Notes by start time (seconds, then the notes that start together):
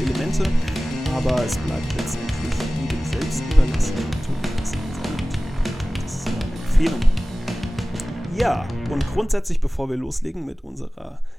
0.00 D#2, crash
0.07 kick
0.14 D#2, snare, crash
0.29 D#2, crash
0.45 D#2, kick, crash
0.61 D#2, crash
0.68 kick
0.76 D#2, snare, crash
0.91 C3, crash
1.06 D#3, kick, crash
1.20 D#2, crash
1.29 kick
1.37 G2, snare, crash
1.52 D#2, kick, crash
1.68 D#2, crash
1.83 C2, crash
1.90 kick
1.97 D#2, snare, crash
2.13 A#2, crash
2.29 D#2, kick, crash
2.43 D#2, crash
2.52 kick
2.58 D#2, snare, crash
2.73 D#2, crash
2.90 D#2, kick, crash
3.05 D#2, crash
3.13 kick
3.20 D#2, snare, crash
3.35 C3, crash
3.51 D#3, kick, crash
3.66 D#2, crash
3.74 kick
3.80 G2, snare
3.96 D#2, snare
4.13 F1, kick, open hi-hat
4.27 F1
4.42 F1, snare, open hi-hat
4.58 F1, kick
4.73 F1, kick, open hi-hat
4.89 F1
5.04 F1, snare, open hi-hat
5.19 F1, kick
5.34 F1, kick, open hi-hat
5.51 F1
5.65 F1, snare, open hi-hat
5.80 F1, kick
5.95 F1, kick, open hi-hat
6.12 F1
6.26 A1, snare, open hi-hat
6.41 A#1, kick
6.56 A#1, open hi-hat
6.74 A#1
6.86 A#1, snare, open hi-hat
7.02 A#1, kick
7.17 A#1, kick, open hi-hat
7.32 A#1
7.47 A#1, snare, open hi-hat
7.63 A#1, kick
7.78 A#1, kick, snare
7.94 A#1, snare
8.08 A#1, high tom
8.25 A#1, high tom
8.39 A#1, kick, mid tom
8.55 A#1, mid tom
8.69 A#2, floor tom
8.85 A#1, floor tom
9.01 C2, kick, crash